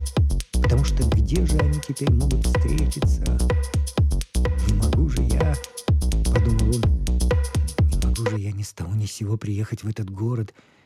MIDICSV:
0, 0, Header, 1, 3, 480
1, 0, Start_track
1, 0, Key_signature, 2, "minor"
1, 0, Tempo, 476190
1, 1127, Time_signature, 4, 2, 24, 8
1, 8433, End_track
2, 0, Start_track
2, 0, Title_t, "Analog synth bass"
2, 0, Program_c, 0, 38
2, 303, Note_on_c, 0, 30, 100
2, 384, Note_off_c, 0, 30, 0
2, 543, Note_on_c, 0, 35, 84
2, 887, Note_on_c, 0, 30, 102
2, 902, Note_off_c, 0, 35, 0
2, 992, Note_off_c, 0, 30, 0
2, 1023, Note_on_c, 0, 38, 90
2, 1104, Note_off_c, 0, 38, 0
2, 1128, Note_on_c, 0, 35, 99
2, 1264, Note_on_c, 0, 30, 81
2, 1279, Note_off_c, 0, 35, 0
2, 1344, Note_off_c, 0, 30, 0
2, 1368, Note_on_c, 0, 35, 94
2, 1472, Note_off_c, 0, 35, 0
2, 1503, Note_on_c, 0, 35, 100
2, 1583, Note_off_c, 0, 35, 0
2, 2223, Note_on_c, 0, 35, 84
2, 2304, Note_off_c, 0, 35, 0
2, 2327, Note_on_c, 0, 33, 91
2, 2432, Note_off_c, 0, 33, 0
2, 2463, Note_on_c, 0, 35, 102
2, 2543, Note_off_c, 0, 35, 0
2, 2703, Note_on_c, 0, 30, 76
2, 2784, Note_off_c, 0, 30, 0
2, 2808, Note_on_c, 0, 35, 80
2, 2912, Note_off_c, 0, 35, 0
2, 3048, Note_on_c, 0, 35, 102
2, 3184, Note_on_c, 0, 30, 86
2, 3199, Note_off_c, 0, 35, 0
2, 3264, Note_off_c, 0, 30, 0
2, 3289, Note_on_c, 0, 35, 97
2, 3393, Note_off_c, 0, 35, 0
2, 3424, Note_on_c, 0, 35, 101
2, 3504, Note_off_c, 0, 35, 0
2, 4145, Note_on_c, 0, 30, 99
2, 4224, Note_off_c, 0, 30, 0
2, 4383, Note_on_c, 0, 35, 83
2, 4728, Note_on_c, 0, 30, 102
2, 4743, Note_off_c, 0, 35, 0
2, 4832, Note_off_c, 0, 30, 0
2, 4864, Note_on_c, 0, 38, 90
2, 4944, Note_off_c, 0, 38, 0
2, 4968, Note_on_c, 0, 35, 97
2, 5105, Note_on_c, 0, 30, 85
2, 5120, Note_off_c, 0, 35, 0
2, 5184, Note_off_c, 0, 30, 0
2, 5209, Note_on_c, 0, 35, 95
2, 5313, Note_off_c, 0, 35, 0
2, 5344, Note_on_c, 0, 35, 105
2, 5424, Note_off_c, 0, 35, 0
2, 6063, Note_on_c, 0, 35, 86
2, 6143, Note_off_c, 0, 35, 0
2, 6168, Note_on_c, 0, 33, 96
2, 6272, Note_off_c, 0, 33, 0
2, 6303, Note_on_c, 0, 35, 100
2, 6384, Note_off_c, 0, 35, 0
2, 6542, Note_on_c, 0, 30, 81
2, 6623, Note_off_c, 0, 30, 0
2, 6647, Note_on_c, 0, 35, 84
2, 6752, Note_off_c, 0, 35, 0
2, 6887, Note_on_c, 0, 35, 100
2, 7023, Note_on_c, 0, 30, 83
2, 7038, Note_off_c, 0, 35, 0
2, 7103, Note_off_c, 0, 30, 0
2, 7128, Note_on_c, 0, 35, 95
2, 7232, Note_off_c, 0, 35, 0
2, 7264, Note_on_c, 0, 35, 98
2, 7344, Note_off_c, 0, 35, 0
2, 7983, Note_on_c, 0, 30, 101
2, 8063, Note_off_c, 0, 30, 0
2, 8087, Note_on_c, 0, 35, 97
2, 8192, Note_off_c, 0, 35, 0
2, 8433, End_track
3, 0, Start_track
3, 0, Title_t, "Drums"
3, 62, Note_on_c, 9, 69, 48
3, 163, Note_off_c, 9, 69, 0
3, 167, Note_on_c, 9, 36, 123
3, 268, Note_off_c, 9, 36, 0
3, 303, Note_on_c, 9, 69, 40
3, 403, Note_off_c, 9, 69, 0
3, 407, Note_on_c, 9, 42, 97
3, 508, Note_off_c, 9, 42, 0
3, 542, Note_on_c, 9, 42, 37
3, 542, Note_on_c, 9, 69, 51
3, 643, Note_off_c, 9, 42, 0
3, 643, Note_off_c, 9, 69, 0
3, 646, Note_on_c, 9, 37, 90
3, 647, Note_on_c, 9, 36, 127
3, 747, Note_off_c, 9, 37, 0
3, 748, Note_off_c, 9, 36, 0
3, 783, Note_on_c, 9, 69, 29
3, 884, Note_off_c, 9, 69, 0
3, 887, Note_on_c, 9, 42, 92
3, 988, Note_off_c, 9, 42, 0
3, 1023, Note_on_c, 9, 69, 53
3, 1124, Note_off_c, 9, 69, 0
3, 1127, Note_on_c, 9, 36, 116
3, 1228, Note_off_c, 9, 36, 0
3, 1367, Note_on_c, 9, 42, 91
3, 1468, Note_off_c, 9, 42, 0
3, 1502, Note_on_c, 9, 69, 51
3, 1603, Note_off_c, 9, 69, 0
3, 1607, Note_on_c, 9, 36, 125
3, 1607, Note_on_c, 9, 37, 91
3, 1707, Note_off_c, 9, 37, 0
3, 1708, Note_off_c, 9, 36, 0
3, 1743, Note_on_c, 9, 69, 40
3, 1844, Note_off_c, 9, 69, 0
3, 1846, Note_on_c, 9, 42, 95
3, 1947, Note_off_c, 9, 42, 0
3, 1983, Note_on_c, 9, 69, 52
3, 2083, Note_off_c, 9, 69, 0
3, 2087, Note_on_c, 9, 36, 124
3, 2188, Note_off_c, 9, 36, 0
3, 2222, Note_on_c, 9, 69, 42
3, 2323, Note_off_c, 9, 69, 0
3, 2327, Note_on_c, 9, 42, 89
3, 2427, Note_off_c, 9, 42, 0
3, 2462, Note_on_c, 9, 42, 36
3, 2462, Note_on_c, 9, 69, 50
3, 2563, Note_off_c, 9, 42, 0
3, 2563, Note_off_c, 9, 69, 0
3, 2566, Note_on_c, 9, 37, 88
3, 2567, Note_on_c, 9, 36, 120
3, 2667, Note_off_c, 9, 37, 0
3, 2668, Note_off_c, 9, 36, 0
3, 2703, Note_on_c, 9, 69, 29
3, 2804, Note_off_c, 9, 69, 0
3, 2806, Note_on_c, 9, 42, 95
3, 2907, Note_off_c, 9, 42, 0
3, 2942, Note_on_c, 9, 69, 53
3, 3043, Note_off_c, 9, 69, 0
3, 3047, Note_on_c, 9, 36, 111
3, 3148, Note_off_c, 9, 36, 0
3, 3287, Note_on_c, 9, 42, 89
3, 3387, Note_off_c, 9, 42, 0
3, 3422, Note_on_c, 9, 69, 53
3, 3523, Note_off_c, 9, 69, 0
3, 3527, Note_on_c, 9, 36, 120
3, 3527, Note_on_c, 9, 37, 93
3, 3628, Note_off_c, 9, 36, 0
3, 3628, Note_off_c, 9, 37, 0
3, 3663, Note_on_c, 9, 69, 42
3, 3764, Note_off_c, 9, 69, 0
3, 3767, Note_on_c, 9, 36, 60
3, 3767, Note_on_c, 9, 42, 91
3, 3868, Note_off_c, 9, 36, 0
3, 3868, Note_off_c, 9, 42, 0
3, 3903, Note_on_c, 9, 69, 54
3, 4003, Note_off_c, 9, 69, 0
3, 4007, Note_on_c, 9, 36, 119
3, 4108, Note_off_c, 9, 36, 0
3, 4143, Note_on_c, 9, 69, 42
3, 4243, Note_off_c, 9, 69, 0
3, 4247, Note_on_c, 9, 42, 91
3, 4348, Note_off_c, 9, 42, 0
3, 4383, Note_on_c, 9, 42, 35
3, 4383, Note_on_c, 9, 69, 52
3, 4484, Note_off_c, 9, 42, 0
3, 4484, Note_off_c, 9, 69, 0
3, 4487, Note_on_c, 9, 36, 118
3, 4487, Note_on_c, 9, 37, 87
3, 4588, Note_off_c, 9, 36, 0
3, 4588, Note_off_c, 9, 37, 0
3, 4623, Note_on_c, 9, 69, 30
3, 4724, Note_off_c, 9, 69, 0
3, 4728, Note_on_c, 9, 42, 89
3, 4828, Note_off_c, 9, 42, 0
3, 4863, Note_on_c, 9, 69, 54
3, 4964, Note_off_c, 9, 69, 0
3, 4968, Note_on_c, 9, 36, 112
3, 5068, Note_off_c, 9, 36, 0
3, 5207, Note_on_c, 9, 42, 88
3, 5308, Note_off_c, 9, 42, 0
3, 5343, Note_on_c, 9, 69, 54
3, 5444, Note_off_c, 9, 69, 0
3, 5447, Note_on_c, 9, 36, 115
3, 5448, Note_on_c, 9, 37, 97
3, 5548, Note_off_c, 9, 36, 0
3, 5549, Note_off_c, 9, 37, 0
3, 5583, Note_on_c, 9, 69, 46
3, 5684, Note_off_c, 9, 69, 0
3, 5687, Note_on_c, 9, 42, 90
3, 5788, Note_off_c, 9, 42, 0
3, 5822, Note_on_c, 9, 69, 55
3, 5923, Note_off_c, 9, 69, 0
3, 5927, Note_on_c, 9, 36, 114
3, 6028, Note_off_c, 9, 36, 0
3, 6063, Note_on_c, 9, 69, 46
3, 6164, Note_off_c, 9, 69, 0
3, 6167, Note_on_c, 9, 42, 92
3, 6268, Note_off_c, 9, 42, 0
3, 6303, Note_on_c, 9, 42, 36
3, 6303, Note_on_c, 9, 69, 55
3, 6404, Note_off_c, 9, 42, 0
3, 6404, Note_off_c, 9, 69, 0
3, 6407, Note_on_c, 9, 36, 114
3, 6407, Note_on_c, 9, 37, 93
3, 6507, Note_off_c, 9, 37, 0
3, 6508, Note_off_c, 9, 36, 0
3, 6542, Note_on_c, 9, 69, 31
3, 6643, Note_off_c, 9, 69, 0
3, 6646, Note_on_c, 9, 42, 88
3, 6747, Note_off_c, 9, 42, 0
3, 6782, Note_on_c, 9, 69, 56
3, 6883, Note_off_c, 9, 69, 0
3, 6887, Note_on_c, 9, 36, 114
3, 6988, Note_off_c, 9, 36, 0
3, 7126, Note_on_c, 9, 42, 90
3, 7227, Note_off_c, 9, 42, 0
3, 7263, Note_on_c, 9, 69, 55
3, 7364, Note_off_c, 9, 69, 0
3, 7366, Note_on_c, 9, 37, 99
3, 7367, Note_on_c, 9, 36, 119
3, 7467, Note_off_c, 9, 36, 0
3, 7467, Note_off_c, 9, 37, 0
3, 7502, Note_on_c, 9, 69, 45
3, 7603, Note_off_c, 9, 69, 0
3, 7606, Note_on_c, 9, 36, 60
3, 7607, Note_on_c, 9, 42, 91
3, 7707, Note_off_c, 9, 36, 0
3, 7708, Note_off_c, 9, 42, 0
3, 7742, Note_on_c, 9, 69, 55
3, 7843, Note_off_c, 9, 69, 0
3, 7846, Note_on_c, 9, 36, 120
3, 7947, Note_off_c, 9, 36, 0
3, 7983, Note_on_c, 9, 69, 46
3, 8084, Note_off_c, 9, 69, 0
3, 8086, Note_on_c, 9, 42, 91
3, 8187, Note_off_c, 9, 42, 0
3, 8223, Note_on_c, 9, 42, 35
3, 8223, Note_on_c, 9, 69, 55
3, 8324, Note_off_c, 9, 42, 0
3, 8324, Note_off_c, 9, 69, 0
3, 8328, Note_on_c, 9, 37, 95
3, 8429, Note_off_c, 9, 37, 0
3, 8433, End_track
0, 0, End_of_file